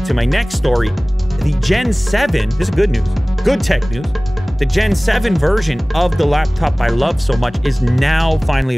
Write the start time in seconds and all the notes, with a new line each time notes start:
Already playing: F#3 F#4
0.10 F#2, kick, closed hi-hat
0.21 F#1 E2, closed hi-hat
0.32 F#1 F#3, cross-stick, open hi-hat
0.43 closed hi-hat
0.54 kick, closed hi-hat
0.65 F#1, cross-stick, closed hi-hat
0.76 F#1 F#2, open hi-hat
0.87 F#2, cross-stick, closed hi-hat
0.97 kick, closed hi-hat
1.08 F#1, closed hi-hat
1.19 F#1 E2, open hi-hat
1.30 F#1 C#3, open hi-hat
1.41 F#3, kick, closed hi-hat
1.52 F#1 F#3, closed hi-hat
1.63 F#1 F#2, cross-stick, open hi-hat
1.74 F#3, closed hi-hat
1.85 F#2, kick, closed hi-hat
1.96 F#1 E2, closed hi-hat
2.07 F#1 F#3, cross-stick, open hi-hat
2.18 closed hi-hat
2.29 kick, closed hi-hat
2.40 F#1, cross-stick, closed hi-hat
2.51 F#1 F#2, open hi-hat
2.62 F#2, cross-stick, closed hi-hat
2.73 F#2, kick, closed hi-hat
2.84 F#1, closed hi-hat
2.94 F#1 E2, open hi-hat
3.06 F#1 F#2, closed hi-hat
3.16 F#2, kick, closed hi-hat
3.27 F#1 F#3, closed hi-hat
3.38 F#1 F#3, cross-stick, open hi-hat
3.49 F#3, closed hi-hat
3.60 F#2, kick, closed hi-hat
3.71 F#1 E2, closed hi-hat
3.82 F#1 F#3, cross-stick, open hi-hat
3.93 closed hi-hat
4.04 kick, closed hi-hat
4.15 F#1, cross-stick, closed hi-hat
4.26 F#1 F#2, open hi-hat
4.37 F#2, cross-stick, closed hi-hat
4.48 F#2, kick, closed hi-hat
4.59 F#1, closed hi-hat
4.70 F#1 E2, open hi-hat
4.81 F#1 F#2, open hi-hat
4.92 kick, closed hi-hat
5.03 F#1 F#3, closed hi-hat
5.14 F#1 F#3, cross-stick, open hi-hat
5.25 F#3, closed hi-hat
5.35 F#2, kick, closed hi-hat
5.46 F#1 E2, closed hi-hat
5.57 F#1 F#3, cross-stick, open hi-hat
5.68 closed hi-hat
5.79 kick, closed hi-hat
5.90 F#1, cross-stick, closed hi-hat
6.01 F#1 F#2, open hi-hat
6.12 F#2, cross-stick, closed hi-hat
6.23 F#2, kick, closed hi-hat
6.34 F#1, closed hi-hat
6.45 F#1 E2, open hi-hat
6.56 F#1 F#2, closed hi-hat
6.67 F#2, kick, closed hi-hat
6.78 F#1 F#3, closed hi-hat
6.89 F#1 F#3, cross-stick, open hi-hat
7.00 F#3, closed hi-hat
7.11 F#2, kick, closed hi-hat
7.22 F#1 E2, closed hi-hat
7.32 F#1 F#3, cross-stick, open hi-hat
7.43 closed hi-hat
7.54 kick, closed hi-hat
7.65 F#1, cross-stick, closed hi-hat
7.76 F#1 F#2, open hi-hat
7.87 F#2, cross-stick, closed hi-hat
7.98 F#2, kick, closed hi-hat
8.09 F#1, closed hi-hat
8.20 F#1 C#3, open hi-hat
8.31 F#1 F#2, open hi-hat
8.42 F#2, kick, closed hi-hat
8.53 F#1 F#2, closed hi-hat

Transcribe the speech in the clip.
to my next story. The Gen 7, this is good news, good tech news. The Gen 7 version of the laptop I love so much is now finally